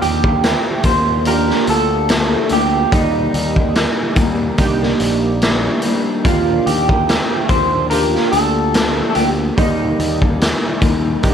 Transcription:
Already playing: D#3 F3 A#3 D4 F4 G4
0.01 D#2 G4, closed hi-hat
0.23 A#3 D4 G4, kick
0.44 snare, closed hi-hat
0.83 D#2 F3 A#3 D4 G4 C5, kick, closed hi-hat
1.25 A#3 D4 F4 G4 A#4, closed hi-hat
1.48 A#3 D4 G4, snare
1.67 D2 A4, closed hi-hat
2.09 F3 A#3 D4 G4, snare, closed hi-hat
2.49 D2 F3 A#3 D4 G4, closed hi-hat
2.91 D#2 D#3 G3 A#3 D#4 G4 D5, kick, closed hi-hat
3.34 D#2, closed hi-hat
3.56 G3 A#3, kick
3.75 snare, closed hi-hat
4.16 D#2 D#3 G3 A#3, kick, closed hi-hat
4.58 C2 A#3 D4 D#4 G4, kick, closed hi-hat
4.82 G3 A#3 D4, snare
5.00 A#1, closed hi-hat
5.42 D#3 G3 A#3 D4, snare, closed hi-hat
5.82 D#3 G3 A#3 D4, closed hi-hat
6.24 D#2 D#3 F3 A#3 D4 F4 G4, kick, closed hi-hat
6.66 D#2 G4, closed hi-hat
6.89 A#3 D4 G4, kick
7.09 snare, closed hi-hat
7.49 D#2 F3 A#3 D4 G4 C5, kick, closed hi-hat
7.90 A#3 D4 F4 G4 A#4, closed hi-hat
8.14 A#3 D4 G4, snare
8.32 D2 A4, closed hi-hat
8.74 F3 A#3 D4 G4, snare, closed hi-hat
9.10 A4
9.15 D2 F3 A#3 D4 G4, closed hi-hat
9.56 D#2 D#3 G3 A#3 D#4 G4 D5, kick, closed hi-hat
10.00 D#2, closed hi-hat
10.22 G3 A#3, kick
10.41 snare, closed hi-hat
10.81 D#2 D#3 G3 A#3, kick, closed hi-hat
11.23 C2 A#3 D4 D#4 G4, kick, closed hi-hat

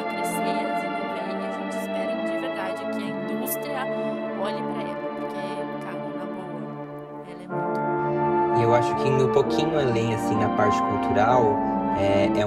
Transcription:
Already playing: F1 F2 F3 A3 D4 A4 D5 F5
0.97 G2
1.02 A#3
1.06 D4
1.11 G4
1.15 G1 G2 A#3 G4 E5
1.98 A2
2.03 A3
2.08 C#4
2.12 A1 A2 E4
2.16 A3 C#4 A4
3.03 D3
3.08 A3
3.13 D4
3.17 F4 E5
3.21 D2 D3 D4 F4
4.31 D5
7.49 D2 D3 F3 A3 F4 D5 F5 A5
7.75 A3
8.00 A3 D4 D5 A5
8.24 A4
8.47 D2 D3 D4 D5 F5
8.71 D5
8.95 A3 A4 D5 E5 A5
9.20 D5
9.41 A#1 A#2 G3 A#3 E4 D5 G5 A#5
9.66 A#3
9.89 G3 A#3 D5 G5
10.12 D4
10.35 A#1 A#2 C4 A#4 F5 C6
10.59 G4
10.82 A#3 D5 G5 A#5
11.04 A#5
11.25 C#2 C#3 G3 A3 C#4 E5 A5
11.49 C#4
11.72 G3 A3 E5 G5
11.94 D4 E4
12.17 C#2 E4 A4 C#5 E5 A5

